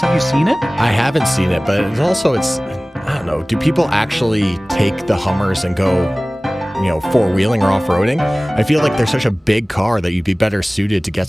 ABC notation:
X:1
M:2/4
L:1/16
Q:"Swing 16ths" 1/4=103
K:Cmix
V:1 name="Grand piano"
[ceg]2 b b2 a3 | [ceg]3 f3 e2 | [ceg]8- | [ceg]6 z2 |
[cfa]3 g [cfa]2 f2 | [Bce] d e2 [ceg] a b2 | [cfa]3 g [cfa]2 g2 | [cd^f] e f2 [^FAd] g a2 |]
V:2 name="Grand piano" clef=bass
[C,,C,]2 [G,B,E]2 [G,,,G,,]2 [G,B,E]2 | [C,,C,]2 [G,B,E]2 [G,,,G,,]2 [G,B,E]2 | [C,,C,]2 [G,CE]2 [G,,,G,,]2 [G,CE]2 | [C,,C,]2 [D,,D,]2 [E,,E,]2 [G,,G,]2 |
[F,,,F,,]2 [F,CF]2 [C,,C,]2 [F,CF]2 | [C,,C,]2 [B,CG]2 [G,,,G,,]2 [B,CG]2 | [F,,,F,,]2 [A,CA]2 [C,,C,]2 [A,CA]2 | [D,,D,]2 [A,CD]2 [A,,,A,,]2 [A,CD]2 |]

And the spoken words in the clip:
Have you seen it? I haven't seen it, but it's also it's I don't know. Do people actually take the Hummers and go, you know, four wheeling or off roading? I feel like they're such a big car that you'd be better suited to get